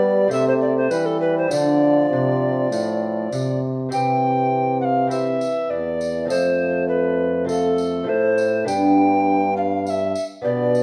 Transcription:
Already playing: G3 B3 G4 B4 D5
0.28 C3 A3 C4 G4, tambourine
0.32 E5
0.48 C5
0.61 D5
0.77 C5
0.91 E3 G3 B4, tambourine
1.06 A4
1.21 B4
1.38 C5
1.48 D3 F3 A3 D4 F4, tambourine
1.53 D5
2.11 C3
2.71 A2, tambourine
3.32 C3, tambourine
3.89 C3 E3 C4 E4 G4, tambourine
3.93 G5
4.81 F#5
4.85 F5
5.07 C4 E4 G4 E5, tambourine
5.11 E3
5.41 tambourine
5.70 E2 D5
6.01 tambourine
6.25 F2 C4 F4 A4
6.30 F2 A3 C5, tambourine
6.89 B4
7.45 C4 F4 A4
7.49 A3, tambourine
7.78 tambourine
8.04 A2 C4 F4 A4
8.08 A2 A3 C5
8.38 tambourine
8.64 G2 B3 D4 G4 G5, tambourine
8.68 G2
9.57 F5
9.86 F5, tambourine
9.90 E5
10.15 tambourine
10.42 B2 B3 D4 G4 D5
10.75 tambourine

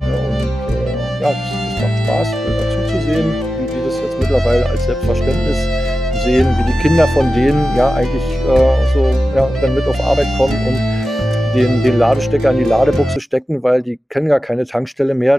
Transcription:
Already playing: C2 C3 G3 D5
0.14 D4
0.31 D5
0.40 G3 C5
0.68 B1 C4
0.86 E5
0.96 D5
1.24 D4 F5
1.51 G3
1.77 A1 A2 E5
2.05 A2
2.32 C4 D5
2.47 A1
2.59 E3
2.85 G3 E5
3.13 A2 D5
3.41 C4 C5
3.68 E3 C5
3.95 G4
4.21 F1 F2 E5
4.50 C4
4.66 D5
4.76 F3 C5
5.03 F1 A3
5.21 E5
5.31 F2
5.58 C4
5.85 F3
6.13 F4 F5
6.38 E1 E2 G5
6.67 D4 A5
6.83 E1
6.95 E3
7.21 G3 G5
7.49 E2 G5
7.76 D4
8.03 E3 B4
8.30 E4
8.56 C2 C3 D5
8.86 D4
9.04 D5
9.12 G3 C5
9.38 B1 C4
9.55 E5
9.67 D5
9.94 D4 F5
10.22 G3
10.47 A1 A2 E5
10.75 A2
11.03 C4 D5
11.19 A1
11.31 E3
11.58 G3 E5
11.84 A2 D5
12.12 C4 C5
12.40 E3 C5
12.65 G4
12.92 F1 F2
12.97 E5

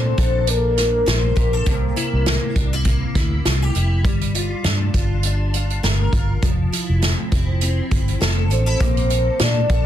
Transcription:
Already playing: A#2 A#3 D4 A4 C5
0.18 A#1 A4, kick, closed hi-hat
0.47 D4 A#4, closed hi-hat
0.77 snare, closed hi-hat
1.06 A#1 C5, snare, closed hi-hat
1.35 A#1 G4 A#4, kick, closed hi-hat
1.53 A4
1.66 C2 C3, kick, closed hi-hat
1.96 E4, closed hi-hat
2.13 C2
2.26 A#3, snare, closed hi-hat
2.56 C2 D4, kick, closed hi-hat
2.73 E4
2.85 A#3, kick, closed hi-hat
3.15 D2 E4, kick, snare, closed hi-hat
3.45 C2 F4, snare, closed hi-hat
3.62 G4
3.75 F1 E4, closed hi-hat
4.05 G1 G3, kick, closed hi-hat
4.21 closed hi-hat
4.35 F4, closed hi-hat
4.64 G2 D4, snare, closed hi-hat
4.94 G1 F4, kick, closed hi-hat
5.23 D4, closed hi-hat
5.54 F4, closed hi-hat
5.70 closed hi-hat
5.83 G1 A#4, snare, closed hi-hat
6.13 G1 F4, kick, closed hi-hat
6.42 F1 F3, kick, closed hi-hat
6.72 E4, closed hi-hat
6.89 F1
7.02 C4, snare, closed hi-hat
7.32 F1 E4, kick, closed hi-hat
7.61 C4, closed hi-hat
7.91 G1 E4, kick, closed hi-hat
8.08 closed hi-hat
8.21 F1 A4, snare, closed hi-hat
8.50 A1 D4 C5, closed hi-hat
8.66 E4
8.80 A#1 A#3, kick, closed hi-hat
8.97 closed hi-hat
9.10 A4, closed hi-hat
9.39 A#2 D4 D5, snare, closed hi-hat
9.69 A#1 A4, kick, closed hi-hat

